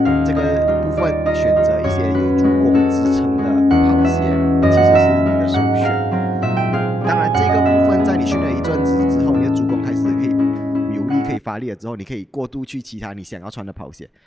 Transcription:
\new Staff \with { instrumentName = "Harp" } { \time 6/8 \key fis \dorian \tempo 4. = 65 << { eis''8 dis''4 d''8 dis''4 | cis''8 b'4 a'4. | fis''8 e''4 dis''16 fis''16 e''4 | fis''8 eis''4 e''16 g''16 f''8 gis''8 |
fis''16 dis''16 e''4 d''8 b'4 | a'2~ a'8 fis''8 | } \\ { dis,8 <dis' eis'>8 <g dis' eis'>8 <g dis' eis'>8 <dis' eis'>8 <g dis' eis'>8 | fis,8 <cis' fis'>8 <gis cis' fis'>8 <gis cis' fis'>8 <cis' fis'>8 <gis cis' fis'>8 | e,8 <cis' fis'>8 <gis cis' fis'>8 fis,8 <dis' ais'>8 <gis dis' ais'>8 | gis,8 <bis ais'>8 <fis bis ais'>8 bes,8 <c' gis'>8 <g c' gis'>8 |
fis,8 <b gis'>8 <a b gis'>8 e,8 <cis' fis'>8 <gis cis' fis'>8 | a,8 <cis' e'>8 <gis cis' e'>8 <gis cis' e'>8 <cis' e'>8 <gis cis' e'>8 | } >> }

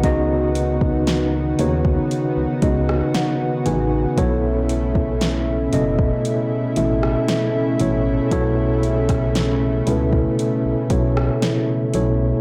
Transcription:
<<
  \new Staff \with { instrumentName = "Tine electric piano" } { \time 4/4 \key b \mixolydian \tempo 4 = 58 <cis b dis' fis' dis''>4 r8 <cis b dis' fis' cis''>8 r8 <cis b dis' fis' dis''>8 fis''8 <cis b dis' fis' b' gis''>8 | <b, b e' a' cis''>4 r8 <b, b e' a' dis''>8 r8 <b, b e' a' e''>8 r8 <b, b e' a' cis''>8 | <b, b e' a' cis''>4 r8 <b, b e' a' b'>8 r8 <b, b e' a' cis''>8 r8 <b, b e' a' cis''>8 | }
  \new Staff \with { instrumentName = "Analog synth pad" } { \time 4/4 \key b \mixolydian <dis b fis'>1 | <cis a e'>1~ | <cis a e'>1 | }
  \new Staff \with { instrumentName = "FM bass" } { \clef bass \time 4/4 \key b \mixolydian cis,4. dis,8 r16 cis,16 cis,8 r8 a,,8 | b,,4. fis,,8 r8 a,,8 r8 a,,8 | b,,4. cis,8 r16 b,,16 b,,8 r8 b,,8 | }
  \new DrumStaff \with { instrumentName = "Drums" } \drummode { \time 4/4 <hh bd>8 hh16 bd16 <hh sn>8 hh16 bd16 hh8 <hh bd>16 ss16 <hh sn>8 hh8 | <hh bd>8 hh16 bd16 <hh sn>8 hh16 bd16 hh8 hh16 ss16 <hh sn>8 hh8 | <hh bd>8 hh16 <hh bd ss>16 <hh sn>8 hh16 bd16 hh8 <hh bd>16 ss16 <hh sn>8 hh8 | }
>>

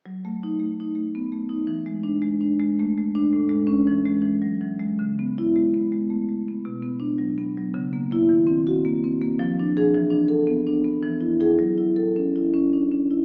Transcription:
<<
  \new Staff \with { instrumentName = "Marimba" } { \time 3/4 \key fis \minor \tempo 4 = 109 \tuplet 3/2 { r4 dis'8 } r2 | \tuplet 3/2 { r4 d'8 } r2 | \tuplet 3/2 { r4 cis'8 } r2 | \tuplet 3/2 { r4 e'8 } r2 |
\tuplet 3/2 { r4 d'8 } r4 \tuplet 3/2 { r4 e'8 } | \tuplet 3/2 { r4 fis'8 } r4 \tuplet 3/2 { r4 aes'8 } | \tuplet 3/2 { r4 a'8 } r4 \tuplet 3/2 { r4 gis'8 } | \tuplet 3/2 { r4 a'8 } r2 | }
  \new Staff \with { instrumentName = "Marimba" } { \time 3/4 \key fis \minor \tuplet 3/2 { fis8 a4 a8 dis'8 a8 b8 a8 dis'8 } | \tuplet 3/2 { e8 gis4 gis8 d'8 gis8 a8 gis8 d'8 } | \tuplet 3/2 { a,8 gis4 e8 gis8 e8 fis8 e8 gis8 } | \tuplet 3/2 { cis8 b4 gis8 b8 gis8 a8 gis8 b8 } |
\tuplet 3/2 { b,8 b4 fis8 b8 fis8 cis8 ais8 ais8 } | \tuplet 3/2 { dis8 bis4 ais8 bis8 ais8 f8 d'8 d'8 } | \tuplet 3/2 { e8 d'4 b8 d'8 b8 e8 e'8 e'8 } | \tuplet 3/2 { fis8 e'4 cis'8 e'8 cis'8 d'8 cis'8 e'8 } | }
>>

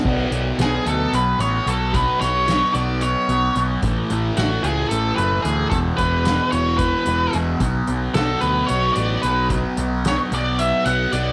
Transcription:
<<
  \new Staff \with { instrumentName = "Lead electric guitar" } { \time 7/8 \key b \dorian \tempo 4 = 111 r4 gis'8 a'8 b'8 cis''8 a'8 | b'8 cis''4 d''8 cis''4 r8 | r4 fis'8 gis'8 a'8 b'8 gis'8 | a'8 b'4 cis''8 b'4 r8 |
r4 a'8 b'8 cis''8 d''8 b'8 | r4 cis''8 d''8 e''8 fis''8 d''8 | }
  \new Staff \with { instrumentName = "Distorted electric guitar" } { \clef bass \time 7/8 \key b \dorian <b, fis b>8 <fis b>8 <b, fis b>8 <fis b>4 <fis b>8 <b, fis b>8 | <b, fis b>8 <fis b>8 <b, fis b>8 <fis b>4 <fis b>8 <b, fis b>8 | <a, e a>8 <e a>8 <a, e a>8 <e a>4 <e a>8 <a, e a>8 | <e, b, e>8 <b, e>8 <e, b, e>8 <b, e>4 <b, e>8 <e, b, e>8 |
<b, fis b>8 <fis b>8 <b, fis b>8 <fis b>4 <fis b>8 <b, fis b>8 | <b, fis b>8 <fis b>8 <b, fis b>8 <fis b>4 <fis b>8 <b, fis b>8 | }
  \new Staff \with { instrumentName = "Picked electric bass" } { \clef bass \time 7/8 \key b \dorian b,,8 b,,8 b,,8 d,8 b,,8 a,,8 b,,8~ | b,,8 b,,4 b,,4 b,,8 b,,8 | a,,8 a,,8 a,,8 cis,8 a,,8 fis,,8 d,8 | e,,8 e,,4 e,,4 e,,8 e,,8 |
b,,8 b,,8 b,,8 d,8 b,,8 a,,8 b,,8~ | b,,8 b,,4 b,,4 b,,8 b,,8 | }
  \new DrumStaff \with { instrumentName = "Drums" } \drummode { \time 7/8 <cymc bd>8 hh8 <hh sn>8 hh8 hh8 hh8 hh8 | <hh bd>8 <hh sn>8 <hh sn>8 hh8 hh8 hh8 hh8 | <hh bd>8 hh8 <hh sn>8 hh8 hh8 hh8 hh8 | <hh bd>8 <hh bd>8 <hh sn>8 hh8 <hh bd>8 hh8 hh8 |
<hh bd>8 hh8 <hh sn>8 hh8 hh8 hh8 hh8 | <hh bd>8 hh8 <hh sn>8 hh8 hh8 hh8 hh8 | }
>>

